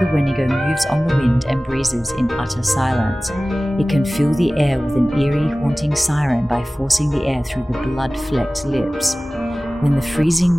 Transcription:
Already playing: upright bass G2, ukulele F4 G4 B4 D5, pedal steel guitar F4 D5
0.26 ukulele F4 G4 D5
0.48 ukulele F4 G4 B4 D5, pedal steel guitar B4 G5
0.86 ukulele F4 G4 D5
1.08 upright bass C2, ukulele D#4 G4 A#4 C5
1.46 ukulele D#4 A#4 C5
1.69 ukulele D#4 G4 A#4 C5
2.07 ukulele D#4 A#4 C5
2.29 upright bass G2, ukulele D#4 G4 A#4 C5
2.67 ukulele D#4 A#4 C5
2.89 pedal steel guitar G#3, ukulele D#4 G4 A#4 C5
3.27 pedal steel guitar G3, ukulele D#4 A#4 C5
3.50 ukulele D#4 G4 A#4 D5
3.88 ukulele D#4 A#4 D5
4.11 pedal steel guitar A#3, ukulele D#4 G4 A#4 D5
4.49 pedal steel guitar D#4, ukulele D#4 A#4 D5
4.71 pedal steel guitar D4, ukulele G4 A#4 D5
5.09 pedal steel guitar C4, ukulele D#4 A#4 D5
5.31 pedal steel guitar A#3, ukulele D#4 G4 A#4 D5
5.69 ukulele D#4 A#4 D5
5.91 ukulele F4 G#4 A#4 D#5
6.29 ukulele F4 G#4 D#5
6.51 ukulele F4 G#4 A#4 D#5
6.89 ukulele F4 G#4 D#5
7.11 ukulele F4 G#4 A#4 D#5
7.50 ukulele F4 G#4 D#5
7.72 pedal steel guitar D#4, ukulele F4 G#4 A#4 D#5
8.10 pedal steel guitar D#4, ukulele F4 G#4 D#5
8.33 ukulele D#4 G4 A#4 D5
8.68 pedal steel guitar D4, ukulele G4 D5
8.73 ukulele D#4
8.93 pedal steel guitar C4, ukulele D#4 G4 A#4 D5
9.31 pedal steel guitar A#3, ukulele D#4 G4 D5
9.52 pedal steel guitar A#3, ukulele D#4 G4 A#4 D5
9.91 ukulele D#4 G4 D5
10.13 ukulele D#4 G4 A#4 D5

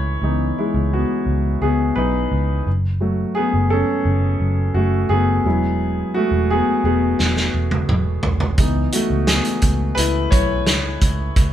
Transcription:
Already playing: picked electric bass C#2, grand piano B3 E4 G#4 B4 C#5
0.22 picked electric bass C#2, grand piano E3 B3 D#4
0.59 grand piano G#3 E4
0.74 picked electric bass C#2
0.93 grand piano B3 F#4
1.26 picked electric bass C#2
1.62 picked electric bass C#2, grand piano B3 G#4
1.96 picked electric bass B1, grand piano D#4 B4
2.32 picked electric bass C#2
2.67 picked electric bass F#1
3.01 grand piano F#3 A3 F#4
3.35 grand piano B3 G#4
3.54 picked electric bass F#1
3.70 grand piano C#4 A4
4.05 picked electric bass F#1
4.40 picked electric bass F#1
4.74 picked electric bass F#1, grand piano A3 F#4
5.09 picked electric bass F#1, grand piano B3 G#4
5.44 picked electric bass E1, grand piano F#3 G#3 E4
6.14 grand piano A3 F#4
6.32 picked electric bass E1
6.50 grand piano B3 G#4
6.84 picked electric bass E1, grand piano B3 G#4
7.19 picked electric bass E1, snare
7.36 snare
7.54 picked electric bass E1
7.71 high tom
7.89 picked electric bass E1, mid tom
8.23 picked electric bass E1, floor tom
8.40 floor tom
8.58 picked electric bass C#2, grand piano E3 B3 D#4, kick, closed hi-hat
8.92 grand piano A3 F#4, closed hi-hat
9.10 picked electric bass C#2
9.27 grand piano B3 G#4, snare, closed hi-hat
9.45 closed hi-hat
9.62 picked electric bass C#2, kick, closed hi-hat
9.95 picked electric bass C#2, grand piano E4 B4, closed hi-hat
10.31 picked electric bass B1, grand piano E4 C#5, kick, closed hi-hat
10.67 picked electric bass C#2, snare, closed hi-hat
11.01 picked electric bass C#2, kick, closed hi-hat
11.36 picked electric bass C#2, kick, closed hi-hat

